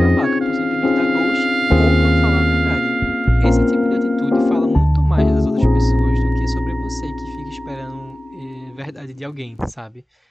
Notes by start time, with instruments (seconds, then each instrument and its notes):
Already playing: fingered electric bass F2, tine electric piano C4 C#4 D#4 F4 G#4, muted trumpet D#5
0.23 muted trumpet C#5
0.41 muted trumpet F5
0.83 tine electric piano C4 C#4 D#4 F4 G#4
1.70 fingered electric bass D#2, tine electric piano A#3 C4 C#4 F4 G#4
3.02 muted fingered electric bass stroke
3.27 fingered electric bass A#1
3.44 tine electric piano A#3 C4 C#4 F4 A#4
4.31 tine electric piano A#3 C4 C#4 F4 G4
4.75 fingered electric bass D2, tine electric piano A5
5.17 tine electric piano A3 C#4 E4 F#4 G#4 E5
5.58 tine electric piano C4 C#4 D#4, muted trumpet A#5
5.62 fingered electric bass A#1, tine electric piano F4 G#4